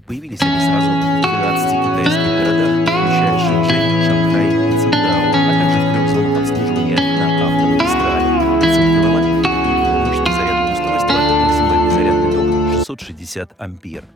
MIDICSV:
0, 0, Header, 1, 4, 480
1, 0, Start_track
1, 0, Key_signature, 3, "major"
1, 0, Tempo, 821918
1, 232, Time_signature, 4, 2, 24, 8
1, 7502, End_track
2, 0, Start_track
2, 0, Title_t, "Clean electric guitar"
2, 0, Program_c, 0, 27
2, 244, Note_on_c, 0, 61, 82
2, 724, Note_on_c, 0, 66, 94
2, 732, Note_off_c, 0, 61, 0
2, 1204, Note_on_c, 0, 64, 80
2, 1212, Note_off_c, 0, 66, 0
2, 1655, Note_off_c, 0, 64, 0
2, 1679, Note_on_c, 0, 66, 83
2, 2035, Note_off_c, 0, 66, 0
2, 2035, Note_on_c, 0, 64, 83
2, 2159, Note_off_c, 0, 64, 0
2, 2159, Note_on_c, 0, 64, 89
2, 2876, Note_off_c, 0, 64, 0
2, 2878, Note_on_c, 0, 62, 72
2, 3116, Note_off_c, 0, 62, 0
2, 3118, Note_on_c, 0, 61, 62
2, 3812, Note_off_c, 0, 61, 0
2, 4074, Note_on_c, 0, 61, 90
2, 4556, Note_on_c, 0, 66, 91
2, 4568, Note_off_c, 0, 61, 0
2, 4912, Note_off_c, 0, 66, 0
2, 4912, Note_on_c, 0, 64, 91
2, 5042, Note_off_c, 0, 64, 0
2, 5042, Note_on_c, 0, 64, 74
2, 5494, Note_off_c, 0, 64, 0
2, 5518, Note_on_c, 0, 66, 82
2, 5990, Note_off_c, 0, 66, 0
2, 5993, Note_on_c, 0, 65, 90
2, 6481, Note_on_c, 0, 62, 69
2, 6487, Note_off_c, 0, 65, 0
2, 7173, Note_off_c, 0, 62, 0
2, 7502, End_track
3, 0, Start_track
3, 0, Title_t, "Twelve-string acoustic guitar"
3, 0, Program_c, 1, 25
3, 231, Note_on_c, 1, 52, 69
3, 351, Note_on_c, 1, 61, 51
3, 471, Note_on_c, 1, 68, 53
3, 590, Note_off_c, 1, 61, 0
3, 593, Note_on_c, 1, 61, 54
3, 711, Note_off_c, 1, 68, 0
3, 713, Note_on_c, 1, 68, 57
3, 835, Note_on_c, 1, 59, 52
3, 950, Note_off_c, 1, 61, 0
3, 953, Note_on_c, 1, 61, 52
3, 1070, Note_off_c, 1, 59, 0
3, 1073, Note_on_c, 1, 59, 51
3, 1189, Note_off_c, 1, 52, 0
3, 1191, Note_on_c, 1, 52, 64
3, 1307, Note_off_c, 1, 61, 0
3, 1309, Note_on_c, 1, 61, 51
3, 1428, Note_off_c, 1, 68, 0
3, 1430, Note_on_c, 1, 68, 60
3, 1547, Note_off_c, 1, 61, 0
3, 1549, Note_on_c, 1, 61, 53
3, 1668, Note_off_c, 1, 68, 0
3, 1670, Note_on_c, 1, 68, 62
3, 1789, Note_off_c, 1, 59, 0
3, 1791, Note_on_c, 1, 59, 50
3, 1906, Note_off_c, 1, 61, 0
3, 1908, Note_on_c, 1, 61, 50
3, 2030, Note_off_c, 1, 59, 0
3, 2033, Note_on_c, 1, 59, 53
3, 2148, Note_off_c, 1, 52, 0
3, 2151, Note_on_c, 1, 52, 72
3, 2271, Note_off_c, 1, 61, 0
3, 2274, Note_on_c, 1, 61, 49
3, 2390, Note_off_c, 1, 68, 0
3, 2392, Note_on_c, 1, 68, 54
3, 2509, Note_off_c, 1, 61, 0
3, 2511, Note_on_c, 1, 61, 53
3, 2627, Note_off_c, 1, 68, 0
3, 2630, Note_on_c, 1, 68, 57
3, 2749, Note_off_c, 1, 59, 0
3, 2752, Note_on_c, 1, 59, 49
3, 2989, Note_off_c, 1, 59, 0
3, 2992, Note_on_c, 1, 59, 57
3, 3009, Note_off_c, 1, 61, 0
3, 3107, Note_off_c, 1, 52, 0
3, 3110, Note_on_c, 1, 52, 65
3, 3228, Note_on_c, 1, 61, 55
3, 3346, Note_off_c, 1, 68, 0
3, 3348, Note_on_c, 1, 68, 56
3, 3465, Note_off_c, 1, 61, 0
3, 3468, Note_on_c, 1, 61, 52
3, 3584, Note_off_c, 1, 68, 0
3, 3586, Note_on_c, 1, 68, 56
3, 3704, Note_off_c, 1, 59, 0
3, 3707, Note_on_c, 1, 59, 49
3, 3823, Note_off_c, 1, 61, 0
3, 3825, Note_on_c, 1, 61, 54
3, 3943, Note_off_c, 1, 59, 0
3, 3946, Note_on_c, 1, 59, 54
3, 4065, Note_off_c, 1, 52, 0
3, 4067, Note_on_c, 1, 52, 67
3, 4182, Note_off_c, 1, 61, 0
3, 4185, Note_on_c, 1, 61, 50
3, 4202, Note_off_c, 1, 59, 0
3, 4305, Note_off_c, 1, 68, 0
3, 4308, Note_on_c, 1, 68, 54
3, 4422, Note_off_c, 1, 61, 0
3, 4429, Note_on_c, 1, 61, 51
3, 4542, Note_off_c, 1, 68, 0
3, 4549, Note_on_c, 1, 68, 57
3, 4669, Note_on_c, 1, 59, 56
3, 4780, Note_off_c, 1, 61, 0
3, 4787, Note_on_c, 1, 61, 54
3, 4899, Note_off_c, 1, 59, 0
3, 4906, Note_on_c, 1, 59, 51
3, 5019, Note_off_c, 1, 52, 0
3, 5026, Note_on_c, 1, 52, 70
3, 5141, Note_off_c, 1, 61, 0
3, 5148, Note_on_c, 1, 61, 53
3, 5263, Note_off_c, 1, 68, 0
3, 5270, Note_on_c, 1, 68, 56
3, 5381, Note_off_c, 1, 61, 0
3, 5388, Note_on_c, 1, 61, 54
3, 5502, Note_off_c, 1, 68, 0
3, 5509, Note_on_c, 1, 68, 62
3, 5623, Note_off_c, 1, 59, 0
3, 5630, Note_on_c, 1, 59, 52
3, 5743, Note_off_c, 1, 61, 0
3, 5750, Note_on_c, 1, 61, 52
3, 5862, Note_off_c, 1, 59, 0
3, 5869, Note_on_c, 1, 59, 56
3, 5989, Note_off_c, 1, 52, 0
3, 5991, Note_on_c, 1, 53, 66
3, 6039, Note_off_c, 1, 59, 0
3, 6039, Note_off_c, 1, 61, 0
3, 6039, Note_off_c, 1, 68, 0
3, 6113, Note_on_c, 1, 62, 52
3, 6231, Note_on_c, 1, 69, 54
3, 6341, Note_off_c, 1, 62, 0
3, 6348, Note_on_c, 1, 62, 53
3, 6467, Note_off_c, 1, 69, 0
3, 6470, Note_on_c, 1, 69, 62
3, 6590, Note_on_c, 1, 57, 50
3, 6701, Note_off_c, 1, 62, 0
3, 6708, Note_on_c, 1, 62, 55
3, 6826, Note_off_c, 1, 57, 0
3, 6828, Note_on_c, 1, 57, 55
3, 6943, Note_off_c, 1, 53, 0
3, 6950, Note_on_c, 1, 53, 68
3, 7065, Note_off_c, 1, 62, 0
3, 7072, Note_on_c, 1, 62, 49
3, 7188, Note_off_c, 1, 69, 0
3, 7191, Note_on_c, 1, 69, 55
3, 7303, Note_off_c, 1, 62, 0
3, 7310, Note_on_c, 1, 62, 47
3, 7427, Note_off_c, 1, 69, 0
3, 7430, Note_on_c, 1, 69, 58
3, 7502, Note_off_c, 1, 53, 0
3, 7502, Note_off_c, 1, 57, 0
3, 7502, Note_off_c, 1, 62, 0
3, 7502, Note_off_c, 1, 69, 0
3, 7502, End_track
4, 0, Start_track
4, 0, Title_t, "Ambient pad"
4, 0, Program_c, 2, 92
4, 230, Note_on_c, 2, 45, 78
4, 232, Note_on_c, 2, 73, 67
4, 233, Note_on_c, 2, 68, 77
4, 235, Note_on_c, 2, 52, 65
4, 236, Note_on_c, 2, 59, 70
4, 4047, Note_off_c, 2, 45, 0
4, 4049, Note_off_c, 2, 73, 0
4, 4050, Note_off_c, 2, 52, 0
4, 4067, Note_on_c, 2, 64, 69
4, 4068, Note_on_c, 2, 37, 72
4, 4070, Note_on_c, 2, 49, 71
4, 5969, Note_off_c, 2, 68, 0
4, 5970, Note_off_c, 2, 64, 0
4, 5971, Note_off_c, 2, 37, 0
4, 5971, Note_off_c, 2, 59, 0
4, 5972, Note_off_c, 2, 49, 0
4, 5983, Note_on_c, 2, 50, 69
4, 5985, Note_on_c, 2, 38, 76
4, 5985, Note_on_c, 2, 57, 66
4, 5986, Note_on_c, 2, 69, 87
4, 5987, Note_on_c, 2, 65, 68
4, 7502, Note_off_c, 2, 38, 0
4, 7502, Note_off_c, 2, 50, 0
4, 7502, Note_off_c, 2, 57, 0
4, 7502, Note_off_c, 2, 65, 0
4, 7502, Note_off_c, 2, 69, 0
4, 7502, End_track
0, 0, End_of_file